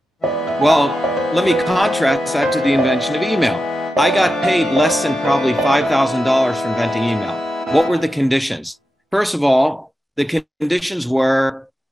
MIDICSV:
0, 0, Header, 1, 3, 480
1, 0, Start_track
1, 0, Tempo, 466200
1, 236, Time_signature, 4, 2, 24, 8
1, 5516, Tempo, 459067
1, 9850, End_track
2, 0, Start_track
2, 0, Title_t, "Felt piano"
2, 0, Program_c, 0, 0
2, 244, Note_on_c, 0, 74, 68
2, 485, Note_on_c, 0, 76, 70
2, 486, Note_off_c, 0, 74, 0
2, 627, Note_on_c, 0, 80, 57
2, 635, Note_off_c, 0, 76, 0
2, 708, Note_off_c, 0, 80, 0
2, 712, Note_on_c, 0, 77, 86
2, 1069, Note_on_c, 0, 74, 73
2, 1085, Note_off_c, 0, 77, 0
2, 1196, Note_off_c, 0, 74, 0
2, 1202, Note_on_c, 0, 72, 76
2, 1457, Note_off_c, 0, 72, 0
2, 1473, Note_on_c, 0, 72, 59
2, 1549, Note_on_c, 0, 71, 80
2, 1551, Note_off_c, 0, 72, 0
2, 1887, Note_off_c, 0, 71, 0
2, 1904, Note_on_c, 0, 72, 71
2, 2140, Note_on_c, 0, 71, 72
2, 2158, Note_off_c, 0, 72, 0
2, 2500, Note_on_c, 0, 72, 97
2, 2520, Note_off_c, 0, 71, 0
2, 2775, Note_off_c, 0, 72, 0
2, 2793, Note_on_c, 0, 76, 46
2, 2869, Note_on_c, 0, 74, 77
2, 2872, Note_off_c, 0, 76, 0
2, 3793, Note_off_c, 0, 74, 0
2, 4083, Note_on_c, 0, 74, 80
2, 4322, Note_on_c, 0, 76, 74
2, 4328, Note_off_c, 0, 74, 0
2, 4543, Note_off_c, 0, 76, 0
2, 4561, Note_on_c, 0, 77, 97
2, 4906, Note_on_c, 0, 74, 73
2, 4930, Note_off_c, 0, 77, 0
2, 5022, Note_off_c, 0, 74, 0
2, 5029, Note_on_c, 0, 72, 78
2, 5366, Note_off_c, 0, 72, 0
2, 5402, Note_on_c, 0, 71, 76
2, 5755, Note_on_c, 0, 74, 84
2, 5772, Note_off_c, 0, 71, 0
2, 5981, Note_off_c, 0, 74, 0
2, 5985, Note_on_c, 0, 76, 78
2, 7639, Note_off_c, 0, 76, 0
2, 7932, Note_on_c, 0, 76, 68
2, 8153, Note_off_c, 0, 76, 0
2, 9850, End_track
3, 0, Start_track
3, 0, Title_t, "Accordion"
3, 0, Program_c, 1, 21
3, 224, Note_on_c, 1, 52, 65
3, 235, Note_on_c, 1, 56, 60
3, 249, Note_on_c, 1, 59, 73
3, 4031, Note_off_c, 1, 52, 0
3, 4037, Note_off_c, 1, 56, 0
3, 4044, Note_off_c, 1, 59, 0
3, 4072, Note_on_c, 1, 53, 70
3, 4085, Note_on_c, 1, 57, 59
3, 4103, Note_on_c, 1, 62, 74
3, 5958, Note_off_c, 1, 53, 0
3, 5964, Note_off_c, 1, 57, 0
3, 5974, Note_off_c, 1, 62, 0
3, 5987, Note_on_c, 1, 56, 67
3, 6006, Note_on_c, 1, 59, 60
3, 6014, Note_on_c, 1, 64, 68
3, 7883, Note_off_c, 1, 56, 0
3, 7892, Note_off_c, 1, 59, 0
3, 7896, Note_off_c, 1, 64, 0
3, 7925, Note_on_c, 1, 59, 58
3, 7925, Note_on_c, 1, 64, 79
3, 7928, Note_on_c, 1, 56, 66
3, 8149, Note_off_c, 1, 59, 0
3, 8149, Note_off_c, 1, 64, 0
3, 8151, Note_off_c, 1, 56, 0
3, 9850, End_track
0, 0, End_of_file